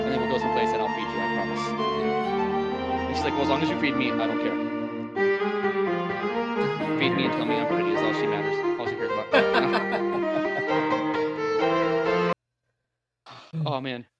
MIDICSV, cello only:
0, 0, Header, 1, 2, 480
1, 0, Start_track
1, 0, Key_signature, -2, "major"
1, 0, Tempo, 462250
1, 892, Time_signature, 3, 2, 24, 8
1, 2822, Tempo, 491400
1, 5220, Key_signature, -3, "major"
1, 5222, Tempo, 466200
1, 6662, Tempo, 456969
1, 12707, End_track
2, 0, Start_track
2, 0, Title_t, "Cello"
2, 0, Program_c, 0, 42
2, 0, Note_on_c, 0, 39, 56
2, 848, Note_off_c, 0, 39, 0
2, 892, Note_on_c, 0, 38, 61
2, 1834, Note_off_c, 0, 38, 0
2, 1851, Note_on_c, 0, 38, 63
2, 2325, Note_off_c, 0, 38, 0
2, 2334, Note_on_c, 0, 39, 58
2, 2824, Note_on_c, 0, 40, 58
2, 2839, Note_off_c, 0, 39, 0
2, 3290, Note_on_c, 0, 41, 59
2, 3305, Note_off_c, 0, 40, 0
2, 3764, Note_off_c, 0, 41, 0
2, 3770, Note_on_c, 0, 46, 53
2, 4992, Note_off_c, 0, 46, 0
2, 5212, Note_on_c, 0, 67, 81
2, 5441, Note_off_c, 0, 67, 0
2, 5448, Note_on_c, 0, 68, 75
2, 5530, Note_off_c, 0, 68, 0
2, 5689, Note_on_c, 0, 67, 75
2, 5771, Note_off_c, 0, 67, 0
2, 5928, Note_on_c, 0, 65, 68
2, 6010, Note_off_c, 0, 65, 0
2, 6168, Note_on_c, 0, 67, 77
2, 6218, Note_off_c, 0, 67, 0
2, 6301, Note_on_c, 0, 68, 69
2, 6349, Note_off_c, 0, 68, 0
2, 6420, Note_on_c, 0, 70, 69
2, 6656, Note_off_c, 0, 70, 0
2, 6660, Note_on_c, 0, 68, 79
2, 6744, Note_off_c, 0, 68, 0
2, 6904, Note_on_c, 0, 63, 70
2, 6988, Note_off_c, 0, 63, 0
2, 7140, Note_on_c, 0, 65, 64
2, 7224, Note_off_c, 0, 65, 0
2, 7375, Note_on_c, 0, 63, 68
2, 7606, Note_off_c, 0, 63, 0
2, 7612, Note_on_c, 0, 62, 79
2, 7850, Note_on_c, 0, 65, 74
2, 7866, Note_off_c, 0, 62, 0
2, 8097, Note_on_c, 0, 67, 84
2, 8113, Note_off_c, 0, 65, 0
2, 8333, Note_off_c, 0, 67, 0
2, 8339, Note_on_c, 0, 68, 81
2, 8576, Note_off_c, 0, 68, 0
2, 8585, Note_on_c, 0, 67, 84
2, 8819, Note_off_c, 0, 67, 0
2, 8826, Note_on_c, 0, 65, 76
2, 8910, Note_off_c, 0, 65, 0
2, 9062, Note_on_c, 0, 67, 83
2, 9111, Note_off_c, 0, 67, 0
2, 9196, Note_on_c, 0, 70, 80
2, 9301, Note_off_c, 0, 70, 0
2, 9307, Note_on_c, 0, 72, 86
2, 9391, Note_off_c, 0, 72, 0
2, 9548, Note_on_c, 0, 70, 102
2, 9789, Note_on_c, 0, 65, 91
2, 9805, Note_off_c, 0, 70, 0
2, 10023, Note_on_c, 0, 67, 81
2, 10039, Note_off_c, 0, 65, 0
2, 10261, Note_on_c, 0, 65, 86
2, 10277, Note_off_c, 0, 67, 0
2, 10494, Note_on_c, 0, 63, 98
2, 10510, Note_off_c, 0, 65, 0
2, 10734, Note_on_c, 0, 67, 90
2, 10749, Note_off_c, 0, 63, 0
2, 10963, Note_off_c, 0, 67, 0
2, 10969, Note_on_c, 0, 70, 101
2, 11053, Note_off_c, 0, 70, 0
2, 11211, Note_on_c, 0, 72, 99
2, 11295, Note_off_c, 0, 72, 0
2, 11456, Note_on_c, 0, 70, 105
2, 11540, Note_off_c, 0, 70, 0
2, 11696, Note_on_c, 0, 69, 95
2, 11929, Note_on_c, 0, 70, 103
2, 11945, Note_off_c, 0, 69, 0
2, 12055, Note_off_c, 0, 70, 0
2, 12062, Note_on_c, 0, 72, 100
2, 12177, Note_on_c, 0, 70, 101
2, 12193, Note_off_c, 0, 72, 0
2, 12421, Note_on_c, 0, 69, 115
2, 12436, Note_off_c, 0, 70, 0
2, 12669, Note_on_c, 0, 72, 105
2, 12684, Note_off_c, 0, 69, 0
2, 12707, Note_off_c, 0, 72, 0
2, 12707, End_track
0, 0, End_of_file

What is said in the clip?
And then we'll go someplace and I'll feed you. I promise. Yeah. And she's like, well, as long as you feed me, I don't care. I Feed me you. and tell me I'm pretty is all she matters. All she cares about. oh, man.